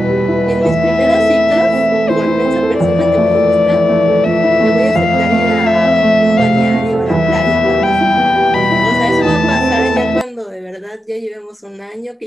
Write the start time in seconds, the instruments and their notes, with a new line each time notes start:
Already playing: felt piano E2 B2 E4 G4 B4, cello G3, violin B4
0.10 felt piano G4
0.28 felt piano E4
0.47 felt piano B4
0.65 felt piano E2, cello A3, violin E5
0.83 felt piano E4
1.01 felt piano C4
1.19 felt piano A4
1.55 felt piano E4
1.73 felt piano C4
1.92 felt piano A4
2.09 felt piano E3, violin C5
2.27 felt piano E4
2.45 felt piano C4
2.63 felt piano A4
2.80 felt piano F2, cello E3, violin D5
2.99 felt piano E4
3.18 felt piano A3
3.35 felt piano A4
3.72 felt piano E4
3.90 felt piano A3
4.08 felt piano A4
4.24 felt piano F3, violin E5
4.44 felt piano E4
4.61 felt piano A3
4.78 felt piano A4
4.96 felt piano F2, cello A3, violin F5
5.13 felt piano C4
5.32 felt piano A3
5.49 felt piano A4
5.66 violin E5
5.84 felt piano C4
6.03 felt piano A3
6.20 felt piano A4
6.37 felt piano C3, violin F5
6.55 felt piano C4
6.74 felt piano A3
6.93 felt piano A4
7.10 felt piano E2, cello G3, violin E5
7.28 felt piano E4
7.45 cello E3, felt piano B3
7.64 felt piano G4
7.80 cello G3, violin G5
8.01 felt piano E4
8.17 cello E3, felt piano B3
8.36 felt piano G4
8.53 felt piano B2, cello G3, violin B5
8.71 felt piano E4
8.89 cello E3, felt piano B3
9.08 felt piano G4
9.25 felt piano E2, cello A3, violin A5
9.43 felt piano E4
9.60 cello C4, felt piano C4
9.78 felt piano A4
9.96 cello A3, violin E5
10.15 felt piano E4